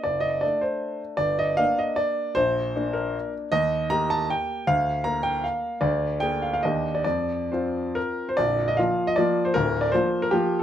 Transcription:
<<
  \new Staff \with { instrumentName = "Grand piano" } { \time 3/4 \key bes \major \tempo 4 = 155 d''8 ees''8 d''8 c''4 r8 | d''8 ees''8 f''8 ees''8 d''4 | c''4. bes'4 r8 | ees''4 bes''8 a''8 g''4 |
f''4 bes''8 g''8 f''4 | d''4 g''8 f''16 f''16 ees''8. d''16 | d''4 c''4 bes'8. c''16 | d''8. ees''16 f''8. ees''16 d''8. c''16 |
bes'8. d''16 c''8. bes'16 g'8. a'16 | }
  \new Staff \with { instrumentName = "Grand piano" } { \time 3/4 \key bes \major fis,,4 <a d'>2 | g,,4 <bes d'>2 | bes,,4 <bes d'>2 | ees,4 <bes g'>2 |
d,4 <bes bes'>2 | d,4 <bes aes'>4 <ees, bes d' g'>4 | f,4 <c' f'>2 | <bes,,, bes,,>4 <f bes f'>4 <f bes f'>4 |
<d,, d,>4 <f bes f'>4 <f bes f'>4 | }
>>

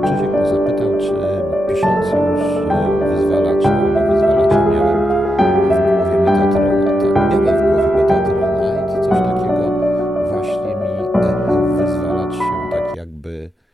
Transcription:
<<
  \new Staff \with { instrumentName = "Upright piano" } { \time 6/8 \key b \minor \tempo 4. = 66 << { g''8 r2 r8 | a''8 r4 g''8 r4 | g''8 r4 gis''8 r4 | g''8 r4 g''8 r4 |
g''8 r4 g''8 r4 | fis''8 r2 r8 | r2 b''4 | } \\ { r16 g'16 d''16 g'16 d''16 g'16 d''16 g'16 d''16 cis''16 d''16 g'16 | r16 a'16 d''16 a'16 d''16 a'16 r16 g'16 d''16 g'16 d''16 g'16 | r16 g'16 e''16 g'16 e''16 g'16 r16 gis'16 eis''16 gis'16 eis''16 gis'16 | r16 g'16 e''16 g'16 e''16 g'16 r16 g'16 d''16 g'16 d''16 g'16 |
r16 g'16 e''16 g'16 e''16 g'16 r16 g'16 e''16 g'16 e''16 g'16 | r16 fis'16 d''16 fis'16 d''16 fis'16 d''16 fis'16 d''16 cis''16 d''16 fis'16 | d''8 fis'8 d''8 fis'8. r16 d''8 | } >> }
  \new Staff \with { instrumentName = "Upright piano" } { \clef bass \time 6/8 \key b \minor g,,8 d'4 r4. | fis,,8 d'4 g,,8 d'4 | cis,4. cis,4. | fis,4. g,8 d'4 |
cis,4. fis,,4. | b,,8 d'4 r4. | b,,8 d'4 r4. | }
>>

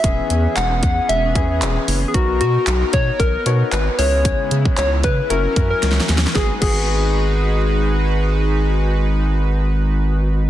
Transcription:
<<
  \new Staff \with { instrumentName = "Soft synth lead" } { \time 4/4 \key gis \minor \tempo 4 = 114 e''4 fis''4 e''4. r16. gis'32 | fis'8 fis'4 cis''8 ais'4 b'8 cis''8~ | cis''4 cis''8 b'8 ais'8. ais'8. r8 | gis'16 r16 gis'2.~ gis'8~ |
gis'1 | }
  \new Staff \with { instrumentName = "Grand piano" } { \time 4/4 \key gis \minor <b cis' e' gis'>4. r4 <b cis' e' gis'>4 r8 | <b dis' fis' ais'>4. r4 <b dis' fis' cis''>4 <cis' e' gis' b'>8~ | <cis' e' gis' b'>4 r4 <cis' e' fis' ais'>8 <cis' e' fis' ais'>4 r8 | <b fis' gis'>8 <b fis' gis'>2.~ <b fis' gis'>8~ |
<b fis' gis'>1 | }
  \new Staff \with { instrumentName = "Analog synth pad" } { \time 4/4 \key gis \minor cis'1 | r2. r8 <cis gis e'>8~ | <cis gis e'>2 <fis cis' ais'>2 | <fis' b'>1~ |
<fis' b'>1 | }
  \new Staff \with { instrumentName = "Analog synth bass" } { \clef bass \time 4/4 \key gis \minor e,,8 e,8 e,,8 e,8 e,,8 e,8 e,,8 fis,,8 | b,,8 b,8 b,,8 b,8 b,,8 b,8 gis,,8 cis,8~ | cis,8 cis8 cis,8 cis8 fis,,8 fis,8 cis,8 dis,8 | gis,,8 gis,,2.~ gis,,8~ |
gis,,1 | }
  \new DrumStaff \with { instrumentName = "Drums" } \drummode { \time 4/4 <hh bd>8 hh8 <hc hh>8 <hh bd>8 hh8 <hh bd>8 <hc hh>8 hho8 | <hh bd>8 hh8 <hc hh>8 <hh bd>8 <hh bd>8 hh8 <hc hh>8 hho8 | <hh bd>8 hh16 bd16 <hc hh>8 <hh bd>8 hh8 <hh bd>8 \tuplet 3/2 { <hh sn>16 sn16 sn16 <hh sn>16 sn16 sn16 } | <bd sn>8 <cymc bd>8 r4 r4 r4 |
r4 r4 r4 r4 | }
>>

